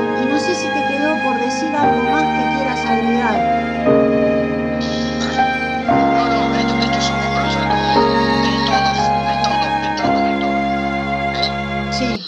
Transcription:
0.00 1.85 G#1 soft
0.00 1.79 G#2 soft
0.00 1.79 A#3 soft
0.00 0.30 D#4 soft
0.00 1.79 D#4 soft
0.00 1.79 G#4 soft
0.00 1.79 C5 soft
0.00 1.79 G#5 medium
0.00 1.83 G#5 medium
0.29 0.82 C#4 soft
0.80 1.84 C4 soft
1.82 5.86 D#2 soft
1.82 5.91 D#2 soft
1.82 5.86 A#3 soft
1.82 2.85 D#4 medium
1.82 5.87 G#4 soft
1.82 5.90 D#5 soft
1.82 3.32 G5 medium
1.82 3.33 G5 medium
2.83 3.34 C#4 soft
3.35 5.90 C4 medium
3.35 3.83 F5 medium
3.35 3.86 F5 medium
3.85 5.86 C#3 soft
3.85 5.86 A#3 soft
3.85 5.86 G#4 soft
3.85 4.87 D#5 medium
3.85 4.84 D#5 medium
5.37 5.86 G5 medium
5.88 10.03 C#2 medium
5.88 10.00 C#2 medium
5.88 9.99 A#3 soft
5.88 6.91 A#3 medium
5.88 9.99 G#4 medium
5.88 9.99 C#5 medium
5.88 7.65 F5 medium
6.92 7.45 C#4 medium
7.44 7.96 D#4 medium
7.68 7.94 G#5 medium
7.94 10.00 A#3 soft
7.94 8.98 C#4 medium
7.94 10.00 C#4 soft
7.94 10.01 G#4 soft
7.94 8.73 A#5 medium
7.94 8.69 A#5 medium
8.73 8.97 G5 medium
8.73 8.99 G5 medium
8.98 9.52 F4 medium
8.98 10.00 G#5 medium
8.98 10.04 G#5 medium
9.50 10.06 D#4 medium
10.03 12.16 C#2 soft
10.03 12.16 G#3 soft
10.03 12.16 F4 medium
10.03 12.16 G#4 soft
10.03 12.16 C#5 soft
10.03 12.16 F5 medium

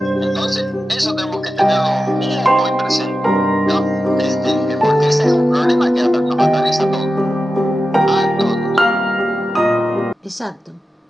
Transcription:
0.00 1.61 C2 soft
0.00 0.34 G2 soft
0.00 1.02 D#4 soft
0.00 0.15 G4 soft
0.00 0.45 C5 soft
0.00 0.75 C5 soft
0.15 0.63 G4 soft
0.45 0.92 C5 soft
0.73 1.22 G4 soft
1.02 1.50 D#4 soft
1.32 1.59 G4 soft
1.59 2.04 C2 medium
1.59 2.06 G4 medium
1.59 2.44 D#5 medium
1.59 2.46 G5 medium
2.06 2.45 C4 soft
2.06 2.45 D#4 soft
2.06 2.45 G4 soft
2.46 2.84 C4 soft
2.46 2.84 D#4 soft
2.46 2.85 G4 medium
2.46 3.23 C5 medium
2.46 3.23 G5 medium
2.46 3.26 C6 loud
2.88 3.23 C4 soft
2.88 3.23 D#4 soft
2.88 3.23 G4 soft
3.24 3.64 G2 medium
3.24 4.79 A#4 medium
3.24 4.82 A#5 medium
3.66 4.01 C4 soft
3.66 4.01 D#4 soft
3.66 4.02 G4 soft
4.05 4.40 C4 soft
4.05 4.41 D#4 soft
4.05 4.41 G4 soft
4.45 4.80 C4 soft
4.45 4.80 D#4 soft
4.45 4.81 G4 soft
4.81 5.22 D2 medium
4.81 6.37 A4 medium
4.81 6.40 A5 medium
5.24 5.59 B3 soft
5.24 5.59 F4 medium
5.62 5.98 B3 medium
5.62 5.98 F4 medium
6.01 6.37 B3 soft
6.01 6.37 F4 medium
6.38 6.78 D#2 medium
6.38 6.78 G4 medium
6.38 7.52 D#5 medium
6.38 7.55 G5 medium
6.79 7.14 G3 soft
6.79 7.14 C4 medium
6.79 7.14 G4 medium
7.17 7.52 G3 medium
7.17 7.52 C4 medium
7.17 7.53 G4 medium
7.56 7.92 G3 medium
7.56 7.92 C4 medium
7.56 7.92 G4 medium
7.94 8.35 D#1 medium
7.94 8.36 D#2 medium
7.94 8.75 A#4 medium
7.94 8.75 G5 medium
7.94 8.78 A#5 medium
8.37 8.75 G3 soft
8.37 8.75 A#3 soft
8.37 8.76 G4 medium
8.78 9.15 G3 medium
8.78 9.15 A#3 medium
8.78 9.16 G4 medium
8.78 9.52 F5 medium
8.78 9.52 A#5 medium
8.78 9.56 F6 loud
9.19 9.53 G3 soft
9.19 9.53 A#3 soft
9.19 9.53 G4 medium
9.55 9.93 A#2 medium
9.55 10.13 D#5 medium
9.55 10.13 A#5 medium
9.55 10.13 D#6 loud
9.95 10.13 G3 medium
9.95 10.13 A#3 medium
9.95 10.13 G4 medium

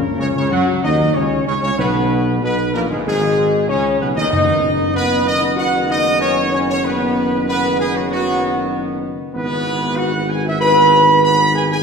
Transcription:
0.00 0.15 F#2 loud
0.00 0.19 A#4 loud
0.18 0.34 C#2 loud
0.18 0.27 C#3 medium
0.18 0.34 C#4 medium
0.18 0.27 C#5 loud
0.35 0.50 C#2 medium
0.35 0.51 C#3 loud
0.35 0.43 C#4 medium
0.35 0.51 C#5 loud
0.51 0.66 F#2 loud
0.51 0.81 F#3 loud
0.51 0.81 F#4 loud
0.51 0.66 F#5 loud
0.83 1.13 D#2 loud
0.83 0.97 D#3 medium
0.83 1.13 D#4 loud
0.83 1.13 D#5 loud
1.15 1.45 C#2 medium
1.15 1.29 C#3 medium
1.15 1.45 C#4 medium
1.15 1.46 C#5 loud
1.46 1.54 C#2 loud
1.46 1.53 C#3 loud
1.46 1.53 C#4 loud
1.46 1.62 C#5 loud
1.61 1.70 C#2 loud
1.61 1.69 C#3 loud
1.61 1.69 C#4 loud
1.61 1.78 C#5 loud
1.77 2.38 B1 loud
1.77 2.38 B2 loud
1.77 2.38 B3 loud
1.77 2.38 B4 loud
2.41 2.76 B1 loud
2.41 2.56 B2 loud
2.41 2.57 B3 loud
2.41 2.72 B4 loud
2.73 2.89 A#1 loud
2.73 2.89 A#2 loud
2.73 2.89 A#3 medium
2.73 2.81 A#4 loud
2.89 2.97 G#1 medium
2.89 3.03 G#2 loud
2.89 3.04 G#3 medium
2.89 2.97 G#4 medium
3.05 3.71 G#1 loud
3.05 3.65 G#2 loud
3.05 3.65 G#3 loud
3.05 3.66 G#4 loud
3.68 4.00 C#2 loud
3.68 4.00 C#3 loud
3.68 3.99 C#4 loud
3.68 3.83 C#5 loud
4.00 4.16 B1 medium
4.00 4.09 B2 medium
4.00 4.16 B3 medium
4.00 4.08 B4 loud
4.16 4.24 D#2 loud
4.16 4.32 D#3 loud
4.16 4.31 D#4 loud
4.16 4.29 D#5 loud
4.31 9.18 F#1 loud
4.31 5.23 F#2 loud
4.31 4.92 D#3 medium
4.31 4.92 B3 medium
4.31 4.92 D#4 loud
4.31 4.91 D#5 loud
4.95 5.55 D#3 medium
4.95 5.25 B3 loud
4.95 5.55 B3 medium
4.95 5.25 B4 loud
5.25 5.33 D#4 loud
5.25 5.42 D#5 loud
5.41 5.48 D#4 medium
5.41 5.51 D#5 loud
5.57 6.81 D#3 loud
5.57 6.81 B3 medium
5.57 5.87 F#4 loud
5.57 5.88 F#5 loud
5.90 6.04 D#4 loud
5.90 6.20 D#5 loud
6.20 6.35 C#4 loud
6.20 6.51 C#5 loud
6.52 6.68 C#4 loud
6.52 6.60 C#5 loud
6.69 6.76 C#4 loud
6.69 6.84 C#5 loud
6.84 7.43 D#3 medium
6.84 7.43 B3 medium
6.84 7.44 B3 loud
6.84 7.46 B4 loud
7.48 8.06 D#3 loud
7.48 7.77 B3 loud
7.48 8.07 B3 medium
7.48 7.77 B4 loud
7.79 7.86 G#3 loud
7.79 7.94 G#4 loud
7.94 8.09 F#3 medium
7.94 8.10 F#4 loud
8.10 9.18 D#3 loud
8.10 8.69 F#3 loud
8.10 9.18 B3 loud
8.10 8.69 F#4 loud
9.34 11.82 G#1 loud
9.34 10.58 E3 loud
9.34 9.93 B3 loud
9.34 10.58 B3 loud
9.34 9.94 B4 loud
9.96 10.11 F#4 loud
9.96 10.30 F#5 loud
10.29 10.45 G#4 medium
10.29 10.46 G#5 loud
10.45 10.53 E4 medium
10.45 10.62 E5 loud
10.60 11.21 E3 medium
10.60 11.21 B3 medium
10.60 11.20 B4 loud
10.60 11.20 B5 loud
11.23 11.82 E3 medium
11.23 11.82 B3 medium
11.23 11.38 B4 loud
11.23 11.53 B5 loud
11.54 11.69 G#4 loud
11.54 11.63 G#5 loud
11.70 11.78 G#4 loud
11.70 11.82 G#5 loud

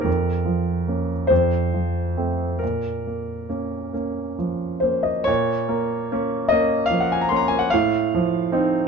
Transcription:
0.01 1.26 F2 soft
0.01 1.28 A#4 medium
0.45 1.13 F3 soft
0.88 1.26 A#3 soft
0.88 1.27 C#4 soft
1.27 2.57 F2 soft
1.27 2.60 C5 medium
1.74 2.44 F3 soft
2.17 2.58 A3 soft
2.17 2.58 C4 soft
2.59 5.24 A#2 soft
2.59 3.93 A#4 medium
3.07 3.48 A#3 soft
3.49 3.90 A#3 soft
3.49 3.90 C#4 soft
3.93 4.35 A#3 soft
3.93 4.35 C#4 soft
4.38 5.10 F3 soft
4.80 5.23 A#3 soft
4.80 5.23 C#4 soft
4.80 5.04 C5 soft
5.03 5.26 D#5 medium
5.24 7.68 A#2 medium
5.24 6.50 C#5 medium
5.69 6.11 A#3 soft
6.12 6.49 A#3 soft
6.12 6.48 C#4 soft
6.49 6.88 A#3 soft
6.49 6.88 C#4 soft
6.49 6.86 D#5 medium
6.86 7.02 F5 medium
6.91 7.55 F3 soft
7.00 7.14 F#5 soft
7.12 7.23 G#5 medium
7.21 7.31 A#5 medium
7.29 7.68 A#3 soft
7.29 7.68 C#4 soft
7.29 7.39 C6 medium
7.36 7.48 A#5 medium
7.48 7.60 G#5 medium
7.59 7.71 F#5 medium
7.70 8.87 A2 medium
7.70 8.87 F5 medium
8.15 8.75 F3 soft
8.52 8.85 C4 soft
8.52 8.86 D#4 soft

